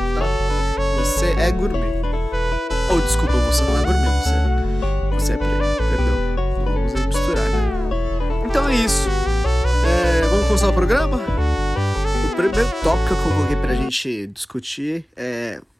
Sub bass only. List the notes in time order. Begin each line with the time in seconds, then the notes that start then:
0.00 E1
0.19 F#1
0.39 F#1
0.77 F#1
1.15 G1
1.35 A1
1.54 D1
1.73 E1
1.93 E1
2.32 E1
2.70 E1
2.90 F#1
3.09 A1
3.29 B1
3.48 B1
3.67 B1
3.87 C#2
4.25 D2
4.44 B1
4.64 F#1
4.83 G1
5.01 G1
5.40 G1
5.79 A1
5.98 B1
6.17 E1
6.37 F#1
6.56 F#1
6.94 F#1
7.33 G1
7.52 A1
7.72 D1
7.90 E1
8.10 E1
8.48 E1
8.87 F#1
9.06 G1
9.26 A1
9.45 B1
9.64 B1
10.03 B1
10.22 A1
10.41 B1
10.60 A1
10.80 F#1
10.99 G1
11.29 G1
11.38 D2
11.57 G1
11.77 G2
11.96 G1
12.53 F#1
12.82 F#1
12.92 A1
13.11 F#1
13.29 F#2
13.49 F#1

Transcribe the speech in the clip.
tá? Você é gourmet. Ou desculpa, você não é gourmet, você, você é prêmio, perdão. Não vamos aí misturar, né? Então é isso. É, vamos começar o programa? O primeiro tópico que eu coloquei pra gente discutir é